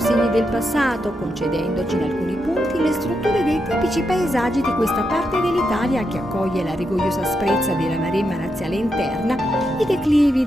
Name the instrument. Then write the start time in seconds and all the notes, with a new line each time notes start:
grand piano
0.01 D2 D5
0.13 C5
0.17 F4 D5
0.30 G#3
0.52 D4
0.75 A#3
0.98 G#3
1.21 D3
1.41 G#3 D4 A#4
1.67 A#3
1.89 D#2 C4 A4
2.14 G3
2.36 D4
2.56 A#3 D#4 C5
2.79 G3 D4 A#4
3.04 A#2
3.24 G3 A#4 G5
3.50 A#3
3.71 D2 A#4 F5
3.96 F3
4.21 D4
4.43 F4
4.64 D4 F5 D6
4.87 A#3 G5 D#6
5.10 D4 D#5 C6
5.34 F4 F5 D6
5.58 D2 D#5 C6
5.83 F3
6.07 D4
6.30 F4
6.53 D4
6.77 A#3
6.99 D4 D5 A#5
7.23 F4 A#4 G5
7.48 C2 C5 A5
7.73 D#3
7.98 D#4
8.21 A3
8.45 D#4
8.70 A3
8.92 D#4 A#4 G5
9.18 A3
9.39 C2 A5
9.48 A#5
9.53 C5 A5
9.66 D#3
9.89 D#4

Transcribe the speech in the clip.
segni del passato, concedendoci in alcuni punti le strutture dei tipici paesaggi di questa parte dell'Italia che accoglie la rigogliosa asprezza della maremma laziale interna, i declivi